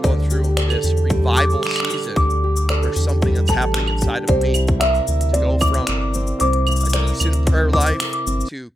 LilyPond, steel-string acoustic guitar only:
\new Staff \with { instrumentName = "Steel-string acoustic guitar" } { \time 4/4 \key c \mixolydian \tempo 4 = 113 d8 g'8 a'8 g'8 g8 a'8 d'8 g'8 | d8 g'8 a'8 g'8 g8 a'8 d'8 g'8 | c8 e'8 bes'8 e'8 c'8 e'8 bes'8 c'8 | c8 e'8 bes'8 e'8 c'8 e'8 bes'8 c'8 | }